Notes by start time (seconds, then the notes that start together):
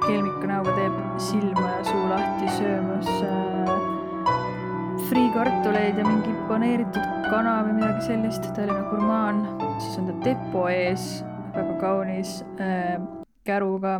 Already playing: B1 C#3 D3 F#4 B4 F#5 B5
0.02 D3 D5 D6
0.19 F#4
0.35 D3
0.50 F#4
0.65 B1 C#5 C#6
0.82 E4
0.98 G3
1.12 F#3
1.28 G3
1.44 F#3
1.56 G3 B4 B5
1.73 E4
1.86 G3 A4 A5
2.03 E4
2.17 G3 G4 G5
2.35 E4
2.47 A#1 F#4 F#5
2.65 E4
2.79 F#3
2.94 E3
3.06 F#3 A#4 A#5
3.24 E3
3.39 F#3
3.53 E4
3.67 F#3 C#5 C#6
3.83 E4
3.98 F#3
4.13 E4
4.26 B1 B4 B5
4.44 D4
4.59 F#3
4.74 E3
4.88 F#3
5.03 E3
5.15 F#3 A4 A5
5.32 D4
5.45 F#3 G4 G5
5.61 D4
5.75 F#3 F#4 F#5
5.92 D4
6.05 E1 E2 B4 B5
6.23 E4
6.38 G3
6.53 F#3
6.68 G3
6.83 F#3
6.95 G3 G5 G6
7.11 E4
7.24 G3 F#5 F#6
7.41 E4
7.55 G3
7.70 E4
7.81 C2 E5 E6
7.98 E4
8.12 G3
8.27 F#3
8.43 G3
8.57 F#3
8.70 G3 D5 D6
8.87 E4
9.00 G3 C5 C6
9.16 E4
9.32 G3
9.47 E4
9.60 A1 A4 A5
9.77 E4
9.92 F#3
10.08 E3
10.22 B1 G4 G5
10.40 E4
10.56 G3
10.72 F#3
10.86 B1 F#4 F#5
11.05 D#4
11.21 A3
11.38 G3
11.54 E1 E2 E4 E5
11.74 E4
11.92 G3
12.09 F#3
12.27 G3
12.44 F#3
12.60 G3
12.78 E4
12.94 G3
13.12 E4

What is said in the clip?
kelmika näoga, teeb silma ja suu lahti söömas äh, friikartuleid ja mingi paneeritud kana või midagi sellist, Tallinna gurmaan. siis on ta depo ees, väga kaunis äh, käruga,